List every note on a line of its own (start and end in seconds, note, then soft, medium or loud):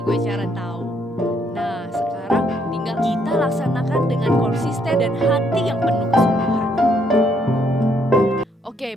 0.06 2.26 A#2 medium
0.06 1.91 D4 soft
0.06 1.20 F4 soft
0.06 1.91 A#4 medium
0.43 1.16 F3 soft
0.81 2.26 A#3 soft
1.18 2.26 F3 soft
1.18 2.27 A4 soft
1.18 1.93 D5 medium
1.22 2.27 F4 soft
1.57 1.92 F5 medium
1.94 2.28 D5 medium
1.94 2.31 F5 medium
2.30 4.26 F1 medium
2.30 4.26 F2 medium
2.30 3.29 C5 medium
2.30 3.29 E5 medium
2.30 3.00 G5 medium
2.65 3.31 E3 soft
2.97 4.26 A3 soft
2.97 3.32 F5 medium
3.31 3.96 E3 soft
3.31 4.26 A4 medium
3.31 3.99 D5 medium
3.66 4.28 C3 soft
3.95 4.29 E3 medium
3.95 4.29 C5 medium
4.26 6.13 A#1 medium
4.26 4.60 A#2 medium
4.26 5.19 C#4 medium
4.26 5.19 F4 medium
4.26 4.92 A#4 medium
4.62 5.21 A#2 medium
4.89 5.52 F3 medium
4.89 5.19 C#5 medium
5.21 5.82 A#2 medium
5.21 5.54 C#5 medium
5.52 6.15 F3 medium
5.52 5.85 E5 medium
5.82 6.16 A#2 medium
5.82 6.17 F5 medium
6.13 8.10 F1 medium
6.13 8.10 F2 medium
6.13 7.10 C5 medium
6.13 7.10 E5 medium
6.13 6.82 G5 loud
6.48 7.11 A3 medium
6.78 8.11 C4 medium
6.78 7.13 F5 loud
7.10 7.78 A3 medium
7.10 8.11 A4 medium
7.10 8.16 D5 loud
7.47 8.13 C3 medium
7.80 8.14 A3 medium
8.12 8.43 C2 medium
8.12 8.43 E4 medium
8.12 8.43 G4 medium
8.12 8.43 C5 medium